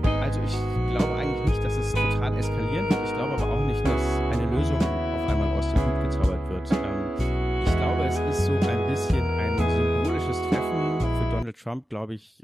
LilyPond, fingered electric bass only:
\new Staff \with { instrumentName = "Fingered electric bass" } { \clef bass \time 4/4 \key gis \minor \tempo 4 = 63 gis,,8. ais,,8. gis,,8 gis,,4. gis,,8 | cis,8. dis,8. cis,8 cis,4. b,,8 | e,8. fis,8. e,8 e,4. ais,,8 | }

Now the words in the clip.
Also ich glaube eigentlich nicht, dass es total eskalieren wird. Ich glaube aber auch nicht, dass eine Lösung auf einmal aus dem Hut gezaubert wird. Ähm, ich glaube, es ist so ein bisschen ein symbolisches Treffen für Donald Trump, glaube ich,